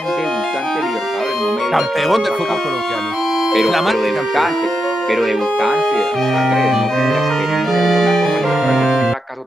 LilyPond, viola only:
\new Staff \with { instrumentName = "Viola" } { \time 4/4 \key f \minor \tempo 4 = 79 f'8. ees'16 f'16 g'8 aes'16 bes'8. aes'16 g'16 f'8 ees'16 | e'8. f'16 g'8. e'16 f'8. g'16 aes'4 | g'16 bes'16 c''16 d''16 c''8 bes'8 aes'4 bes'8 c''8 | }